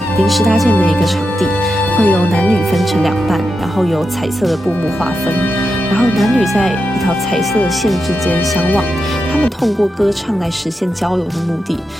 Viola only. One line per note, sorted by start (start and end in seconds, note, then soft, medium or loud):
0.06 1.15 D4 medium
1.17 2.30 D4 medium
2.33 2.92 G4 medium
2.91 3.49 D#4 medium
3.48 4.03 D4 soft
4.02 4.56 B3 soft
4.57 6.72 C4 medium
6.77 7.86 C4 medium
7.88 9.48 C4 medium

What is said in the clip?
临时搭建的一个场地，会由男女分成两半，然后由彩色的布幕划分，然后男女在一条彩色的线之间相望，他们通过歌唱来实现交流的目的。